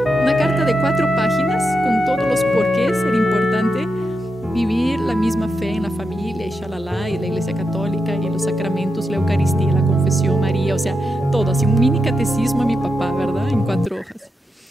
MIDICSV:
0, 0, Header, 1, 3, 480
1, 0, Start_track
1, 0, Tempo, 707547
1, 39, Time_signature, 3, 2, 24, 8
1, 1959, Tempo, 744417
1, 2439, Tempo, 821918
1, 4359, Tempo, 768246
1, 4839, Tempo, 740741
1, 7239, Tempo, 710900
1, 8904, End_track
2, 0, Start_track
2, 0, Title_t, "Clarinet"
2, 0, Program_c, 0, 71
2, 36, Note_on_c, 0, 75, 56
2, 283, Note_on_c, 0, 76, 56
2, 293, Note_off_c, 0, 75, 0
2, 1004, Note_on_c, 0, 78, 53
2, 1014, Note_off_c, 0, 76, 0
2, 1472, Note_off_c, 0, 78, 0
2, 1476, Note_on_c, 0, 73, 51
2, 1955, Note_on_c, 0, 69, 54
2, 1965, Note_off_c, 0, 73, 0
2, 2428, Note_on_c, 0, 66, 43
2, 2438, Note_off_c, 0, 69, 0
2, 2732, Note_off_c, 0, 66, 0
2, 2904, Note_on_c, 0, 64, 40
2, 3855, Note_off_c, 0, 64, 0
2, 8904, End_track
3, 0, Start_track
3, 0, Title_t, "Harp"
3, 0, Program_c, 1, 46
3, 0, Note_on_c, 1, 54, 31
3, 0, Note_on_c, 1, 63, 32
3, 0, Note_on_c, 1, 66, 37
3, 0, Note_on_c, 1, 68, 33
3, 33, Note_on_c, 1, 37, 37
3, 274, Note_off_c, 1, 54, 0
3, 282, Note_on_c, 1, 54, 32
3, 514, Note_off_c, 1, 63, 0
3, 522, Note_on_c, 1, 63, 39
3, 752, Note_off_c, 1, 66, 0
3, 761, Note_on_c, 1, 66, 36
3, 994, Note_off_c, 1, 68, 0
3, 1002, Note_on_c, 1, 68, 32
3, 1229, Note_off_c, 1, 63, 0
3, 1237, Note_on_c, 1, 63, 33
3, 1471, Note_on_c, 1, 35, 36
3, 1490, Note_off_c, 1, 37, 0
3, 1492, Note_off_c, 1, 63, 0
3, 1492, Note_off_c, 1, 68, 0
3, 1703, Note_off_c, 1, 54, 0
3, 1711, Note_on_c, 1, 54, 30
3, 1955, Note_on_c, 1, 64, 32
3, 2191, Note_off_c, 1, 66, 0
3, 2199, Note_on_c, 1, 66, 32
3, 2437, Note_on_c, 1, 69, 26
3, 2655, Note_off_c, 1, 64, 0
3, 2662, Note_on_c, 1, 64, 26
3, 2904, Note_on_c, 1, 40, 31
3, 2924, Note_off_c, 1, 35, 0
3, 2925, Note_off_c, 1, 69, 0
3, 3137, Note_off_c, 1, 54, 0
3, 3144, Note_on_c, 1, 54, 23
3, 3385, Note_off_c, 1, 64, 0
3, 3392, Note_on_c, 1, 64, 29
3, 3627, Note_off_c, 1, 66, 0
3, 3634, Note_on_c, 1, 66, 26
3, 3879, Note_on_c, 1, 68, 26
3, 4114, Note_off_c, 1, 64, 0
3, 4121, Note_on_c, 1, 64, 24
3, 4349, Note_on_c, 1, 45, 39
3, 4373, Note_off_c, 1, 54, 0
3, 4374, Note_off_c, 1, 66, 0
3, 4376, Note_off_c, 1, 40, 0
3, 4473, Note_on_c, 1, 52, 31
3, 4590, Note_on_c, 1, 57, 33
3, 4712, Note_on_c, 1, 61, 35
3, 4821, Note_off_c, 1, 64, 0
3, 4829, Note_on_c, 1, 64, 38
3, 4942, Note_off_c, 1, 68, 0
3, 4950, Note_on_c, 1, 68, 33
3, 5076, Note_on_c, 1, 69, 36
3, 5197, Note_on_c, 1, 73, 34
3, 5304, Note_off_c, 1, 69, 0
3, 5311, Note_on_c, 1, 69, 35
3, 5430, Note_off_c, 1, 68, 0
3, 5438, Note_on_c, 1, 68, 38
3, 5548, Note_off_c, 1, 61, 0
3, 5556, Note_on_c, 1, 61, 34
3, 5669, Note_off_c, 1, 52, 0
3, 5676, Note_on_c, 1, 52, 36
3, 5795, Note_on_c, 1, 42, 44
3, 5806, Note_off_c, 1, 45, 0
3, 5813, Note_off_c, 1, 52, 0
3, 5915, Note_on_c, 1, 49, 36
3, 6027, Note_off_c, 1, 57, 0
3, 6035, Note_on_c, 1, 57, 34
3, 6157, Note_on_c, 1, 59, 34
3, 6273, Note_off_c, 1, 64, 0
3, 6281, Note_on_c, 1, 64, 45
3, 6387, Note_off_c, 1, 68, 0
3, 6394, Note_on_c, 1, 68, 36
3, 6509, Note_off_c, 1, 69, 0
3, 6517, Note_on_c, 1, 69, 39
3, 6641, Note_on_c, 1, 71, 35
3, 6753, Note_off_c, 1, 69, 0
3, 6761, Note_on_c, 1, 69, 36
3, 6884, Note_off_c, 1, 68, 0
3, 6892, Note_on_c, 1, 68, 42
3, 7000, Note_off_c, 1, 59, 0
3, 7008, Note_on_c, 1, 59, 35
3, 7118, Note_off_c, 1, 49, 0
3, 7125, Note_on_c, 1, 49, 37
3, 7248, Note_on_c, 1, 37, 46
3, 7257, Note_off_c, 1, 42, 0
3, 7258, Note_off_c, 1, 57, 0
3, 7260, Note_off_c, 1, 49, 0
3, 7261, Note_off_c, 1, 69, 0
3, 7262, Note_off_c, 1, 59, 0
3, 7263, Note_off_c, 1, 64, 0
3, 7263, Note_off_c, 1, 71, 0
3, 7373, Note_on_c, 1, 44, 37
3, 7491, Note_on_c, 1, 56, 39
3, 7605, Note_off_c, 1, 61, 0
3, 7613, Note_on_c, 1, 61, 42
3, 7724, Note_on_c, 1, 65, 45
3, 7745, Note_off_c, 1, 73, 0
3, 7841, Note_on_c, 1, 72, 41
3, 7956, Note_off_c, 1, 68, 0
3, 7964, Note_on_c, 1, 68, 43
3, 8080, Note_on_c, 1, 73, 39
3, 8188, Note_off_c, 1, 68, 0
3, 8196, Note_on_c, 1, 68, 42
3, 8308, Note_off_c, 1, 72, 0
3, 8316, Note_on_c, 1, 72, 47
3, 8430, Note_off_c, 1, 61, 0
3, 8438, Note_on_c, 1, 61, 41
3, 8551, Note_off_c, 1, 44, 0
3, 8559, Note_on_c, 1, 44, 39
3, 8678, Note_on_c, 1, 46, 50
3, 8697, Note_off_c, 1, 44, 0
3, 8703, Note_off_c, 1, 37, 0
3, 8806, Note_on_c, 1, 53, 39
3, 8904, Note_off_c, 1, 46, 0
3, 8904, Note_off_c, 1, 53, 0
3, 8904, Note_off_c, 1, 56, 0
3, 8904, Note_off_c, 1, 61, 0
3, 8904, Note_off_c, 1, 65, 0
3, 8904, Note_off_c, 1, 68, 0
3, 8904, Note_off_c, 1, 72, 0
3, 8904, Note_off_c, 1, 73, 0
3, 8904, End_track
0, 0, End_of_file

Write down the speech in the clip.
Una carta de cuatro páginas con todos los porqués era importante vivir la misma fe en la familia y shalala, y la iglesia católica y los sacramentos, la Eucaristía, la confesión, María, o sea, todo, así un mini catecismo a mi papá, ¿verdad? En cuatro hojas.